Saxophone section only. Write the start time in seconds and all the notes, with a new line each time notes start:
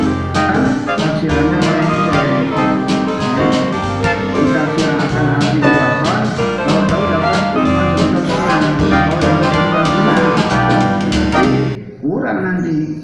0.05 D#3 G#3 C4 G4
1.29 G3 D4 F4 A#4
1.49 A3 D4 F4 C5
1.59 A#3 F4 G4 D5
1.74 G4 E5
1.78 D4 A#4 F5
1.87 A#3 F4 G4 D#5
2.08 A#3 F4 G4 D5
2.41 G3 D4 F4 A#4
2.51 G3 C4 D#4 A4
2.74 D#3 A3 C4 G4
3.05 G3 C4 D#4 A4
3.17 F#3 C4 D#4 G#4
3.38 A#3 D#4 F#4 C5
3.71 F3 A#3 D4 G4
4.01 F3 D4 A4 A#4
4.33 A#3 F4 A4 D5
4.44 A#3 F4 A4 C5
4.66 F3 D4 A4 A#4
4.99 F3 A#3 D4 A4
5.11 D#3 A3 C#4 F#4
6.37 G3 D4 F4 A#4
6.58 A3 D4 F4 C5
6.81 C5
6.89 A#3 F4 G4 D5
7.21 D4 G4 A#4 F5
7.54 C4 F4 A4 D#5
7.64 C4 F4 G#4 D5
8.28 G#3 D4 F4 C5
9.21 G3 D4 F4 A#4
9.41 G#3 D4 F4 C5
9.50 A#3 F4 G4 D5
9.71 A#3 F4 G4 D#5
9.82 A#3 F4 G4 D5
10.17 G3 D4 F4 B4
10.37 F3 B3 D4 G4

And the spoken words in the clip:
Taksirannya melenceng. Ya, ditaksir akan hasil dua ton, tahu-tahu dapat cuma satu ton setengah. Nah kalau dapat satu ton setengah, berarti kurang nanti,